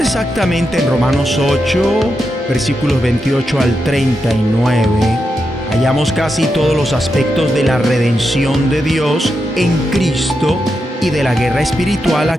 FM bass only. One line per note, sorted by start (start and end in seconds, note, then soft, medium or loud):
0.07 0.34 B1 loud
0.43 0.69 B1 loud
0.95 1.09 C2 medium
1.13 1.26 F1 loud
1.31 1.44 G1 medium
1.48 1.88 F1 loud
2.02 2.28 G1 medium
2.55 2.81 A1 medium
2.90 3.16 F1 medium
3.60 3.87 F1 medium
3.95 4.22 G1 loud
4.31 4.71 A1 loud
4.84 5.10 E2 medium
5.36 5.63 E1 medium
5.72 5.99 A1 loud
6.08 6.34 A1 loud
6.60 6.73 C2 loud
6.78 6.91 G1 medium
6.96 7.09 F1 medium
7.13 7.53 G#1 loud
7.67 7.93 G#1 medium
8.19 8.45 A#1 medium
8.55 8.81 C2 loud
9.25 9.51 G#1 medium
9.60 9.87 A#1 medium
9.95 10.35 C2 loud
10.49 10.75 G2 medium
11.01 11.28 G1 loud
11.37 11.63 B1 loud
11.72 11.99 B1 loud
12.25 12.32 C2 medium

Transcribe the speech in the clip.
exactamente en Romanos 8, versículos 28 al 39, hallamos casi todos los aspectos de la redención de Dios en Cristo y de la guerra espiritual a